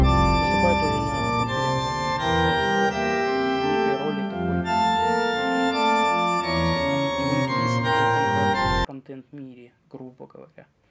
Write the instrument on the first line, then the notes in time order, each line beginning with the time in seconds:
pipe organ
0.04 F1 F2 D5 A5 D6
0.41 G2
0.77 A2
1.12 A#2
1.47 C3 C5 A5 C6
1.83 D3
2.19 E2 E3 A#4 G5 A#5
2.54 G3
2.91 A#3 G4 E5 G5
3.26 C4
3.61 A3
3.96 G3
4.31 F2 F3
4.66 A3 A4 F5 A5
5.00 A#3
5.36 C4
5.72 A3 D5 A5 D6
6.08 F3
6.43 E2 E3 C#5 A#5 C#6
6.77 C#3
7.13 C3
7.48 A#2 C5 C6
7.84 A2 A#4 G5 A#5
8.19 G2
8.54 F1 F2 C5 A5 C6